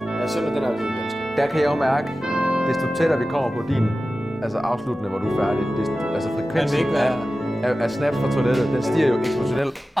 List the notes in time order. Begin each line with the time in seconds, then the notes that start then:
Already playing: A1 A2
0.04 A2 A3 B3 E4 A4
0.60 E4
0.77 A2 A3 B3 E4 A4
1.50 F#1 A2 A3 B3 E4 A4
2.04 A4
2.21 F1 A2 G3 C4 F4 C5
2.94 G1 A2 G3 C4 F4 C5
3.32 C3
3.51 G4
3.70 A1 A2 C#3 A3 B3 E4 A4
4.47 C#4 C#5
4.86 B3
5.05 A4
5.22 C#2 A2 C#3 E3 A3 E4 F#4 A4 C#5
5.60 E4
5.95 E2 E3 C#4 E5
6.50 A1 A2 A4
6.67 C#2 C#3 E4 C#5
7.40 A1 A2 C#4 A4
7.93 A1 A2 A4
8.10 C#2 C#3 E3 A3 E4 A4 C#5
8.82 A1 A2 F#4 A4
9.35 C#2 C#3 C#5
9.53 C#2 C#3 E4 C#5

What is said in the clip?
Ja, søndag den er altid galskab. Der kan jeg jo mærke, desto tættere vi kommer på din altså afsluttende, hvor du er færdig, desto, altså Kan det frekvensen ikke være... af, af, af snaps fra toilettet, den stiger jo eksponentielt.